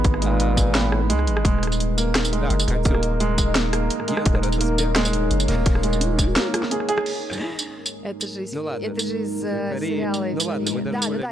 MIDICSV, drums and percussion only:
0, 0, Header, 1, 2, 480
1, 0, Start_track
1, 0, Key_signature, 5, "minor"
1, 0, Tempo, 350877
1, 63, Time_signature, 4, 2, 24, 8
1, 15346, End_track
2, 0, Start_track
2, 0, Title_t, "Drums"
2, 61, Note_on_c, 9, 42, 77
2, 64, Note_on_c, 9, 36, 123
2, 190, Note_on_c, 9, 37, 51
2, 198, Note_off_c, 9, 42, 0
2, 201, Note_off_c, 9, 36, 0
2, 301, Note_on_c, 9, 42, 63
2, 327, Note_off_c, 9, 37, 0
2, 437, Note_off_c, 9, 42, 0
2, 545, Note_on_c, 9, 42, 76
2, 681, Note_off_c, 9, 42, 0
2, 782, Note_on_c, 9, 36, 61
2, 784, Note_on_c, 9, 54, 65
2, 919, Note_off_c, 9, 36, 0
2, 921, Note_off_c, 9, 54, 0
2, 1025, Note_on_c, 9, 38, 122
2, 1025, Note_on_c, 9, 42, 76
2, 1162, Note_off_c, 9, 38, 0
2, 1162, Note_off_c, 9, 42, 0
2, 1262, Note_on_c, 9, 37, 74
2, 1399, Note_off_c, 9, 37, 0
2, 1504, Note_on_c, 9, 42, 77
2, 1627, Note_on_c, 9, 37, 34
2, 1640, Note_off_c, 9, 42, 0
2, 1743, Note_on_c, 9, 42, 59
2, 1763, Note_off_c, 9, 37, 0
2, 1870, Note_on_c, 9, 37, 76
2, 1880, Note_off_c, 9, 42, 0
2, 1981, Note_on_c, 9, 36, 119
2, 1986, Note_on_c, 9, 42, 74
2, 2007, Note_off_c, 9, 37, 0
2, 2113, Note_on_c, 9, 37, 23
2, 2118, Note_off_c, 9, 36, 0
2, 2123, Note_off_c, 9, 42, 0
2, 2168, Note_off_c, 9, 37, 0
2, 2168, Note_on_c, 9, 37, 30
2, 2228, Note_off_c, 9, 37, 0
2, 2228, Note_on_c, 9, 37, 35
2, 2228, Note_on_c, 9, 42, 62
2, 2289, Note_off_c, 9, 37, 0
2, 2289, Note_on_c, 9, 37, 40
2, 2351, Note_on_c, 9, 54, 37
2, 2365, Note_off_c, 9, 42, 0
2, 2426, Note_off_c, 9, 37, 0
2, 2467, Note_on_c, 9, 42, 74
2, 2488, Note_off_c, 9, 54, 0
2, 2604, Note_off_c, 9, 42, 0
2, 2706, Note_on_c, 9, 54, 68
2, 2842, Note_off_c, 9, 54, 0
2, 2945, Note_on_c, 9, 37, 76
2, 2945, Note_on_c, 9, 38, 119
2, 2945, Note_on_c, 9, 42, 76
2, 3074, Note_on_c, 9, 54, 64
2, 3082, Note_off_c, 9, 37, 0
2, 3082, Note_off_c, 9, 38, 0
2, 3082, Note_off_c, 9, 42, 0
2, 3185, Note_on_c, 9, 42, 64
2, 3211, Note_off_c, 9, 54, 0
2, 3322, Note_off_c, 9, 42, 0
2, 3424, Note_on_c, 9, 42, 70
2, 3549, Note_on_c, 9, 54, 66
2, 3560, Note_off_c, 9, 42, 0
2, 3666, Note_on_c, 9, 42, 58
2, 3686, Note_off_c, 9, 54, 0
2, 3802, Note_off_c, 9, 42, 0
2, 3902, Note_on_c, 9, 42, 76
2, 3905, Note_on_c, 9, 36, 111
2, 4028, Note_on_c, 9, 37, 52
2, 4038, Note_off_c, 9, 42, 0
2, 4041, Note_off_c, 9, 36, 0
2, 4142, Note_on_c, 9, 42, 60
2, 4165, Note_off_c, 9, 37, 0
2, 4279, Note_off_c, 9, 42, 0
2, 4383, Note_on_c, 9, 42, 74
2, 4519, Note_off_c, 9, 42, 0
2, 4623, Note_on_c, 9, 54, 70
2, 4625, Note_on_c, 9, 36, 59
2, 4760, Note_off_c, 9, 54, 0
2, 4762, Note_off_c, 9, 36, 0
2, 4862, Note_on_c, 9, 38, 116
2, 4862, Note_on_c, 9, 42, 75
2, 4999, Note_off_c, 9, 38, 0
2, 4999, Note_off_c, 9, 42, 0
2, 5103, Note_on_c, 9, 37, 77
2, 5103, Note_on_c, 9, 42, 62
2, 5240, Note_off_c, 9, 37, 0
2, 5240, Note_off_c, 9, 42, 0
2, 5341, Note_on_c, 9, 42, 71
2, 5468, Note_on_c, 9, 37, 35
2, 5478, Note_off_c, 9, 42, 0
2, 5580, Note_on_c, 9, 42, 56
2, 5605, Note_off_c, 9, 37, 0
2, 5707, Note_on_c, 9, 37, 80
2, 5717, Note_off_c, 9, 42, 0
2, 5821, Note_on_c, 9, 42, 79
2, 5827, Note_on_c, 9, 36, 116
2, 5844, Note_off_c, 9, 37, 0
2, 5949, Note_on_c, 9, 37, 55
2, 5958, Note_off_c, 9, 42, 0
2, 5964, Note_off_c, 9, 36, 0
2, 6064, Note_on_c, 9, 42, 64
2, 6085, Note_off_c, 9, 37, 0
2, 6189, Note_on_c, 9, 54, 39
2, 6201, Note_off_c, 9, 42, 0
2, 6302, Note_on_c, 9, 42, 78
2, 6326, Note_off_c, 9, 54, 0
2, 6439, Note_off_c, 9, 42, 0
2, 6542, Note_on_c, 9, 54, 71
2, 6678, Note_off_c, 9, 54, 0
2, 6782, Note_on_c, 9, 37, 82
2, 6782, Note_on_c, 9, 38, 115
2, 6782, Note_on_c, 9, 42, 77
2, 6908, Note_on_c, 9, 54, 66
2, 6919, Note_off_c, 9, 37, 0
2, 6919, Note_off_c, 9, 38, 0
2, 6919, Note_off_c, 9, 42, 0
2, 7022, Note_on_c, 9, 42, 63
2, 7045, Note_off_c, 9, 54, 0
2, 7159, Note_off_c, 9, 42, 0
2, 7261, Note_on_c, 9, 42, 75
2, 7386, Note_on_c, 9, 54, 66
2, 7397, Note_off_c, 9, 42, 0
2, 7501, Note_on_c, 9, 42, 58
2, 7523, Note_off_c, 9, 54, 0
2, 7638, Note_off_c, 9, 42, 0
2, 7741, Note_on_c, 9, 42, 80
2, 7745, Note_on_c, 9, 36, 114
2, 7870, Note_on_c, 9, 37, 55
2, 7877, Note_off_c, 9, 42, 0
2, 7882, Note_off_c, 9, 36, 0
2, 7981, Note_on_c, 9, 42, 68
2, 8007, Note_off_c, 9, 37, 0
2, 8110, Note_on_c, 9, 54, 38
2, 8117, Note_off_c, 9, 42, 0
2, 8224, Note_on_c, 9, 42, 82
2, 8247, Note_off_c, 9, 54, 0
2, 8361, Note_off_c, 9, 42, 0
2, 8462, Note_on_c, 9, 42, 39
2, 8462, Note_on_c, 9, 54, 72
2, 8463, Note_on_c, 9, 36, 59
2, 8599, Note_off_c, 9, 36, 0
2, 8599, Note_off_c, 9, 42, 0
2, 8599, Note_off_c, 9, 54, 0
2, 8704, Note_on_c, 9, 38, 116
2, 8704, Note_on_c, 9, 42, 79
2, 8840, Note_off_c, 9, 38, 0
2, 8840, Note_off_c, 9, 42, 0
2, 8946, Note_on_c, 9, 37, 82
2, 8946, Note_on_c, 9, 42, 67
2, 9070, Note_on_c, 9, 38, 36
2, 9083, Note_off_c, 9, 37, 0
2, 9083, Note_off_c, 9, 42, 0
2, 9183, Note_on_c, 9, 42, 77
2, 9207, Note_off_c, 9, 38, 0
2, 9305, Note_on_c, 9, 37, 38
2, 9320, Note_off_c, 9, 42, 0
2, 9420, Note_on_c, 9, 42, 62
2, 9442, Note_off_c, 9, 37, 0
2, 9543, Note_on_c, 9, 37, 87
2, 9557, Note_off_c, 9, 42, 0
2, 9659, Note_on_c, 9, 49, 77
2, 9680, Note_off_c, 9, 37, 0
2, 9796, Note_off_c, 9, 49, 0
2, 10025, Note_on_c, 9, 54, 33
2, 10162, Note_off_c, 9, 54, 0
2, 10379, Note_on_c, 9, 54, 61
2, 10516, Note_off_c, 9, 54, 0
2, 10747, Note_on_c, 9, 54, 59
2, 10884, Note_off_c, 9, 54, 0
2, 11229, Note_on_c, 9, 54, 59
2, 11365, Note_off_c, 9, 54, 0
2, 12301, Note_on_c, 9, 54, 58
2, 12438, Note_off_c, 9, 54, 0
2, 13869, Note_on_c, 9, 54, 33
2, 14006, Note_off_c, 9, 54, 0
2, 14224, Note_on_c, 9, 54, 59
2, 14361, Note_off_c, 9, 54, 0
2, 14590, Note_on_c, 9, 54, 54
2, 14727, Note_off_c, 9, 54, 0
2, 15071, Note_on_c, 9, 54, 57
2, 15208, Note_off_c, 9, 54, 0
2, 15346, End_track
0, 0, End_of_file